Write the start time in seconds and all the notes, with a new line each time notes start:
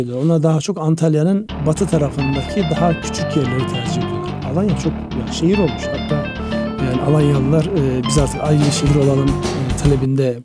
1.50 D1 D2 A2
1.76 D1 D2 A2
1.91 D1 D2 B2
2.17 D1 D2 B2
2.21 A5
2.33 D1 D2 A2 F5
2.49 D5
2.59 D1 D2 A2 F5
2.74 D1 D2 A2 D5
2.90 C5
3.02 D1 D2 A2 A4
3.17 G1 G2 D3 D5
3.33 A4
3.43 G1 G2 D3 G4
3.58 G1 G2 E3 F4
3.74 G4
3.85 G1 G2 E3
3.90 F4
4.01 G1 G2 D3 F4
4.26 G1 G2 D3
4.42 G1 G2 D3
4.68 C2 G2 D3
4.84 D1 D2 A2
5.11 D1 D2 A2
5.25 D1 D2 B2
5.53 D1 D2 B2 A5
5.67 D1 D2 A2 F5
5.83 D5
5.94 D1 D2 A2 F5
6.09 D1 D2 A2 D5
6.25 C5
6.35 D1 D2 A2
6.39 A4
6.51 D1 D2 A2 D5
6.67 A4
6.78 D1 D2 A2 F4
6.93 D1 D2 B2 F4
7.08 F4
7.20 D1 D2 B2 F4
7.35 D1 D2 A2 D4
7.62 D1 D2 A2
7.77 D1 D2 A2
8.03 A1 D2 A2 C6
8.18 G1 G2 D3 A5, kick, closed hi-hat
8.35 G5
8.45 G1 G2 D3 F5, closed hi-hat
8.60 G1 G2 E3 D5, snare, closed hi-hat
8.76 A4
8.86 G1 G2 E3 G#4, kick, closed hi-hat
9.01 G1 G2 D3 G4, closed hi-hat
9.17 F4
9.27 G1 G2 D3, kick, closed hi-hat
9.43 G1 G2 D3, snare, closed hi-hat
9.69 G1 G2 D3, kick, closed hi-hat
9.85 G1 G2 D3, kick, closed hi-hat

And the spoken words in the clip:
ediyorlar. Onlar daha çok Antalya'nın batı tarafındaki daha küçük yerleri tercih ediyorlar. Alanya çok yani şehir olmuş. Hatta yani Alanyalılar e, biz artık ayrı bir şehir olalım e, talebinde